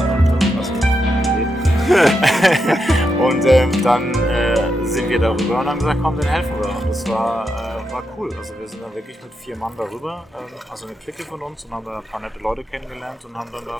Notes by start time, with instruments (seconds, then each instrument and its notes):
Already playing: fingered electric bass C2, clean electric guitar C3 G3 A#3 E4, synth keys E5
0.19 kick
0.41 snare, closed hi-hat
0.61 clean electric guitar G3 A#3 E4
0.81 fingered electric bass C2, synth keys G5, closed hi-hat
1.03 clean electric guitar C3 G3 A#3 E4
1.24 snare, closed hi-hat
1.65 clean electric guitar C3 G3 A#3 E4, kick, closed hi-hat
2.06 synth keys E5, snare, closed hi-hat
2.26 clean electric guitar G3 A#3 E4
2.48 fingered electric bass F1, closed hi-hat
2.89 clean electric guitar G2 F3 B3 D4, synth keys D5, kick, closed hi-hat
3.31 closed hi-hat
3.51 kick
3.73 snare, closed hi-hat
3.92 clean electric guitar F3 B3 D4
4.14 fingered electric bass A1, synth keys C5, closed hi-hat
4.34 clean electric guitar G2 F3 B3 D4
4.56 synth keys B4, snare, closed hi-hat
4.96 clean electric guitar G2 F3 B3 D4, closed hi-hat
5.18 kick
5.39 snare, closed hi-hat
5.60 clean electric guitar F3 B3 D4
5.80 fingered electric bass B1, closed hi-hat
6.22 fingered electric bass C2, clean electric guitar C3 G3 A#3 E4, synth keys C5, kick, closed hi-hat
6.63 closed hi-hat
6.84 kick
7.06 snare, closed hi-hat
7.26 clean electric guitar G3 A#3 E4
7.47 fingered electric bass C2, synth keys E5, closed hi-hat
7.68 clean electric guitar C3 G3 A#3 E4
7.89 synth keys C5, snare, closed hi-hat
8.30 clean electric guitar C3 G3 A#3 E4, synth keys C5, kick, closed hi-hat
8.72 snare, closed hi-hat
8.92 clean electric guitar G3 A#3 E4
9.13 fingered electric bass F1, closed hi-hat
9.54 fingered electric bass G1, clean electric guitar G2 F3 B3 D4, synth keys D5, kick, closed hi-hat
9.96 closed hi-hat
10.17 kick
10.38 snare, closed hi-hat
10.58 clean electric guitar F3 B3 D4
10.79 fingered electric bass A1, closed hi-hat
11.00 clean electric guitar G2 F3 B3 D4
11.21 fingered electric bass G1, kick, snare, closed hi-hat
11.42 fingered electric bass F1, snare
11.62 clean electric guitar G2 F3 B3 D4, closed hi-hat
11.84 fingered electric bass G1, snare
12.05 snare, closed hi-hat
12.24 fingered electric bass A1, clean electric guitar F3 B3 D4, snare
12.46 fingered electric bass F1, snare, open hi-hat
12.66 snare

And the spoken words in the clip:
und, und also die Läden. und ähm, dann äh, sind wir darüber und haben gesagt, komm, dann helfen wir. Und das war, äh, war cool. Also wir sind dann wirklich mit vier Mann darüber, ähm, also eine Clique von uns und haben da ein paar nette Leute kennengelernt und haben dann da